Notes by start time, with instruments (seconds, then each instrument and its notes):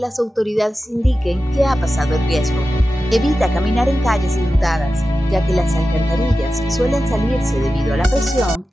1.04 analog synth bass B1, string section B2 D3 F#3 D4 F#4
2.79 analog synth bass B1
4.54 analog synth bass A1, string section A2 C#3 E3 C#4 E4
6.29 analog synth bass A1
8.04 analog synth bass A1, synth pluck F#3, string section F#3 F#4, grand piano F#5, supersaw synth F#5, maracas
8.15 synth pluck A3, grand piano F#4, supersaw synth F#4
8.26 synth pluck C#4, grand piano F#5, supersaw synth F#5, maracas
8.37 synth pluck F#3, grand piano F#4, supersaw synth F#4, maracas
8.48 grand piano F#5, supersaw synth F#5, maracas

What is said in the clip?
las autoridades indiquen que ha pasado el riesgo. Evita caminar en calles inundadas, ya que las alcantarillas suelen salirse debido a la presión